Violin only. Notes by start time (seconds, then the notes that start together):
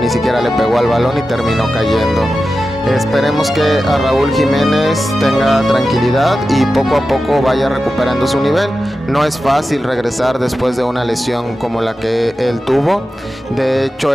0.10 B4
0.23 A4
0.37 G#4
0.48 F#4
0.73 B4
0.85 A4
0.97 G#4
1.10 F#4
1.35 C#5
1.47 E5
1.59 D#5
1.85 C#5
1.97 B4
2.22 A4
2.32 C#5
2.45 B4
2.57 A4
2.85 G#4
2.96 A4
3.08 B4
3.34 C#5
3.46 F5
3.58 D#5
3.82 C#5
3.96 C5
4.21 A#4
4.34 C5
4.46 C#5
4.58 D#5
4.84 C5
4.96 C#5
5.09 D#5
5.33 C#5
5.46 D#5
5.60 C#5
5.84 B4
5.96 A4
6.22 F#4
6.35 G#4
6.48 A4
6.60 G#4
6.84 F#4
6.97 E4
7.10 D#4
7.36 C#4
9.33 D#5
9.44 E5
9.59 D#5
9.68 E5
9.95 F#5
10.08 E5
10.20 C#5
10.45 D#5
10.59 E5
10.69 F#5
10.95 G#5
11.21 A5
11.34 G#5
11.46 F#5
11.59 E5
11.72 D#5
11.98 E5
12.11 F#5
12.37 G#5
12.47 F#5
12.60 E5
12.71 D#5
12.96 C#5
13.10 E5
13.21 D#5
13.48 G#5
13.73 E5
13.88 F#5